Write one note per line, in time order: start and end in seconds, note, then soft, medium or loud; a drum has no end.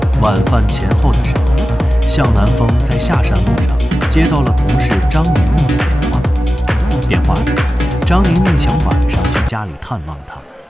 0.00 3.58 C#4 medium
0.00 3.58 A#4 medium
0.00 1.06 F5 medium
0.00 kick loud
0.00 closed hi-hat medium
0.00 shaker medium
0.13 0.21 A#1 medium
0.13 0.26 C#3 medium
0.13 snare medium
0.13 closed hi-hat medium
0.13 mid tom medium
0.24 0.32 A#1 loud
0.24 0.31 A#3 medium
0.24 open hi-hat loud
0.24 shaker medium
0.36 0.43 A#1 medium
0.36 0.42 A#2 medium
0.36 closed hi-hat medium
0.47 0.53 A#2 medium
0.47 kick loud
0.47 snare loud
0.47 closed hi-hat medium
0.47 shaker medium
0.58 0.65 A#1 medium
0.58 snare soft
0.58 closed hi-hat medium
0.69 0.76 A#1 loud
0.69 open hi-hat loud
0.69 mid tom medium
0.69 shaker medium
0.80 0.88 A#1 medium
0.80 closed hi-hat medium
0.91 1.04 G#2 medium
0.91 3.58 D#5 medium
0.91 kick loud
0.91 closed hi-hat medium
0.91 shaker medium
1.02 1.10 A#1 medium
1.02 1.15 G#3 medium
1.02 closed hi-hat medium
1.13 1.21 A#1 loud
1.13 1.23 A#2 loud
1.13 open hi-hat loud
1.13 shaker medium
1.24 1.32 A#1 medium
1.24 closed hi-hat medium
1.24 closed hi-hat soft
1.24 mid tom medium
1.35 kick loud
1.35 snare loud
1.35 closed hi-hat medium
1.35 shaker medium
1.47 1.54 B1 medium
1.47 1.59 C#3 medium
1.47 closed hi-hat medium
1.58 1.65 A#1 loud
1.58 1.64 A#3 medium
1.58 open hi-hat loud
1.58 shaker medium
1.69 1.76 A#1 medium
1.69 1.75 A#2 medium
1.69 closed hi-hat medium
1.80 1.86 A#2 medium
1.80 kick loud
1.80 closed hi-hat medium
1.80 mid tom medium
1.80 shaker medium
1.91 1.99 A#1 medium
1.91 closed hi-hat medium
2.02 2.10 A#1 loud
2.02 open hi-hat loud
2.02 shaker medium
2.13 2.21 A#1 medium
2.13 snare soft
2.13 closed hi-hat medium
2.24 2.37 G#2 medium
2.24 kick loud
2.24 snare loud
2.24 closed hi-hat medium
2.24 shaker medium
2.36 2.43 A#1 medium
2.36 2.48 G#3 medium
2.36 closed hi-hat medium
2.36 mid tom medium
2.47 2.54 A#1 loud
2.47 2.56 A#2 loud
2.47 open hi-hat loud
2.47 shaker medium
2.58 2.65 A#1 medium
2.58 closed hi-hat medium
2.69 kick loud
2.69 closed hi-hat medium
2.69 shaker medium
2.80 2.87 A#1 medium
2.80 2.86 C#3 medium
2.80 closed hi-hat medium
2.91 2.99 A#1 loud
2.91 2.95 A#2 loud
2.91 open hi-hat loud
2.91 mid tom medium
2.91 shaker medium
3.02 3.10 A#1 medium
3.02 3.15 A#2 medium
3.02 closed hi-hat medium
3.13 3.17 A#3 medium
3.13 kick loud
3.13 snare loud
3.13 closed hi-hat medium
3.13 shaker medium
3.24 3.32 B1 medium
3.24 3.34 F3 medium
3.24 closed hi-hat medium
3.35 3.43 A#1 loud
3.35 3.39 F3 medium
3.35 open hi-hat loud
3.35 shaker medium
3.47 3.54 A#1 loud
3.47 3.56 A#3 medium
3.47 snare soft
3.47 closed hi-hat medium
3.47 mid tom medium
3.58 3.64 B2 medium
3.58 3.70 F#3 medium
3.58 3.70 B3 medium
3.58 3.70 D4 medium
3.58 9.49 D4 medium
3.58 kick loud
3.58 closed hi-hat medium
3.58 shaker medium
3.58 shaker soft
3.63 9.49 B4 loud
3.69 3.76 B1 medium
3.69 snare medium
3.69 closed hi-hat medium
3.76 3.87 B1 loud
3.76 7.56 F#5 medium
3.76 open hi-hat loud
3.76 shaker medium
3.91 3.99 B1 medium
3.91 4.03 F#3 medium
3.91 4.03 B3 medium
3.91 4.03 D4 medium
3.91 closed hi-hat medium
3.91 mid tom medium
3.91 shaker soft
4.02 4.15 A2 medium
4.02 kick loud
4.02 snare loud
4.02 clap loud
4.02 closed hi-hat medium
4.02 shaker medium
4.02 shaker soft
4.13 4.21 B1 medium
4.13 4.26 A3 medium
4.13 snare soft
4.13 closed hi-hat medium
4.24 4.32 B1 loud
4.24 4.34 B2 loud
4.24 4.43 F#3 medium
4.24 4.43 B3 medium
4.24 4.43 D4 medium
4.24 open hi-hat loud
4.24 shaker medium
4.36 4.43 B1 medium
4.36 closed hi-hat medium
4.36 shaker soft
4.47 kick loud
4.47 closed hi-hat medium
4.47 mid tom medium
4.47 shaker medium
4.47 shaker soft
4.58 4.65 B1 medium
4.58 4.70 D3 medium
4.58 closed hi-hat medium
4.69 4.76 B1 loud
4.69 4.88 F#3 medium
4.69 4.88 B3 medium
4.69 4.75 B3 medium
4.69 4.88 D4 medium
4.69 open hi-hat loud
4.69 shaker medium
4.80 4.87 B1 medium
4.80 4.86 B2 medium
4.80 closed hi-hat soft
4.80 closed hi-hat medium
4.80 shaker soft
4.91 4.97 B2 medium
4.91 kick loud
4.91 snare loud
4.91 clap loud
4.91 closed hi-hat medium
4.91 shaker medium
4.91 shaker soft
5.02 5.10 C#2 medium
5.02 closed hi-hat medium
5.02 mid tom medium
5.13 5.21 B1 loud
5.13 open hi-hat loud
5.13 shaker medium
5.24 5.32 B1 medium
5.24 closed hi-hat medium
5.24 shaker soft
5.36 5.48 A2 medium
5.36 5.54 F#3 loud
5.36 5.54 B3 medium
5.36 5.54 D4 loud
5.36 kick loud
5.36 closed hi-hat medium
5.36 shaker medium
5.36 shaker soft
5.47 5.54 B1 medium
5.47 5.59 A3 medium
5.47 closed hi-hat medium
5.58 5.65 B1 loud
5.58 5.67 B2 loud
5.58 open hi-hat loud
5.58 mid tom medium
5.58 shaker medium
5.69 5.76 B1 medium
5.69 5.81 F#3 loud
5.69 5.81 B3 medium
5.69 5.81 D4 loud
5.69 snare soft
5.69 closed hi-hat medium
5.69 shaker soft
5.80 kick loud
5.80 snare loud
5.80 clap loud
5.80 closed hi-hat medium
5.80 shaker medium
5.80 shaker soft
5.91 5.99 B1 medium
5.91 6.04 D3 medium
5.91 closed hi-hat medium
6.02 6.10 B1 loud
6.02 6.14 F#3 medium
6.02 6.08 B3 medium
6.02 6.14 B3 medium
6.02 6.14 D4 medium
6.02 open hi-hat loud
6.02 shaker medium
6.13 6.21 B1 medium
6.13 6.19 B2 medium
6.13 closed hi-hat medium
6.13 mid tom medium
6.13 shaker soft
6.24 6.31 B2 medium
6.24 kick loud
6.24 closed hi-hat medium
6.24 shaker soft
6.24 shaker medium
6.36 6.43 B1 medium
6.36 closed hi-hat medium
6.47 6.54 B1 loud
6.47 open hi-hat loud
6.47 shaker medium
6.58 6.65 B1 medium
6.58 closed hi-hat medium
6.58 shaker soft
6.69 6.82 A2 medium
6.69 kick loud
6.69 snare loud
6.69 clap loud
6.69 closed hi-hat medium
6.69 mid tom medium
6.69 shaker medium
6.69 shaker soft
6.80 6.87 C#2 medium
6.80 6.93 A3 medium
6.80 closed hi-hat medium
6.91 6.99 B1 loud
6.91 7.00 B2 loud
6.91 open hi-hat loud
6.91 shaker medium
7.02 7.10 B1 loud
7.02 snare soft
7.02 closed hi-hat medium
7.02 shaker soft
7.13 7.25 F#3 medium
7.13 7.25 B3 medium
7.13 7.25 D4 loud
7.13 kick loud
7.13 closed hi-hat medium
7.13 shaker soft
7.13 shaker medium
7.24 7.32 B1 medium
7.24 7.37 D3 medium
7.24 snare medium
7.24 closed hi-hat medium
7.24 mid tom medium
7.35 7.43 B1 loud
7.35 7.42 B3 medium
7.35 open hi-hat loud
7.35 shaker medium
7.42 9.49 G#5 medium
7.47 7.54 B1 medium
7.47 7.53 B2 medium
7.47 7.58 F#3 medium
7.47 7.58 B3 medium
7.47 7.58 D4 loud
7.47 closed hi-hat medium
7.47 shaker soft
7.58 7.64 B2 medium
7.58 kick loud
7.58 snare loud
7.58 clap loud
7.58 closed hi-hat medium
7.58 shaker medium
7.58 shaker soft
7.69 7.76 B1 medium
7.69 snare soft
7.69 closed hi-hat medium
7.80 7.87 B1 loud
7.80 7.99 F#3 medium
7.80 7.99 B3 medium
7.80 7.99 D4 loud
7.80 open hi-hat loud
7.80 mid tom medium
7.80 shaker medium
7.91 7.99 B1 medium
7.91 closed hi-hat medium
7.91 shaker soft
8.02 8.15 A2 medium
8.02 kick loud
8.02 closed hi-hat medium
8.02 shaker medium
8.02 shaker soft
8.13 8.21 B1 medium
8.13 8.26 A3 medium
8.13 closed hi-hat medium
8.24 8.32 B1 loud
8.24 8.34 B2 loud
8.24 8.43 F#3 medium
8.24 8.43 B3 medium
8.24 8.43 D4 medium
8.24 snare loud
8.24 open hi-hat loud
8.24 shaker medium
8.36 8.43 B1 medium
8.36 closed hi-hat soft
8.36 closed hi-hat medium
8.36 mid tom medium
8.36 shaker soft
8.47 kick loud
8.47 snare loud
8.47 clap loud
8.47 closed hi-hat medium
8.47 shaker soft
8.47 shaker medium
8.58 8.65 C#2 medium
8.58 8.70 D3 medium
8.58 closed hi-hat medium
8.69 8.76 B1 loud
8.69 8.75 B3 medium
8.69 open hi-hat loud
8.69 shaker medium
8.80 8.87 B1 loud
8.80 8.86 B2 medium
8.80 snare medium
8.80 closed hi-hat medium
8.80 shaker soft
8.91 8.97 B2 medium
8.91 9.10 F#3 loud
8.91 9.10 B3 medium
8.91 9.10 D4 loud
8.91 kick loud
8.91 closed hi-hat medium
8.91 mid tom medium
8.91 shaker soft
8.91 shaker medium
9.02 9.10 B1 medium
9.02 closed hi-hat medium
9.13 9.21 B1 loud
9.13 kick medium
9.13 snare loud
9.13 open hi-hat loud
9.13 shaker medium
9.24 9.32 B1 medium
9.24 9.36 F#3 loud
9.24 9.36 B3 medium
9.24 9.36 D4 loud
9.24 snare loud
9.24 closed hi-hat medium
9.24 shaker soft
9.24 shaker medium
9.35 9.48 A2 medium
9.35 kick loud
9.35 snare loud
9.35 clap loud
9.35 closed hi-hat medium
9.35 shaker medium
9.35 shaker soft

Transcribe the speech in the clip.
晚饭前后的时候，向南风在下山路上接到了同事张宁宁的电话。电话里，张宁宁想晚上去家里探望他，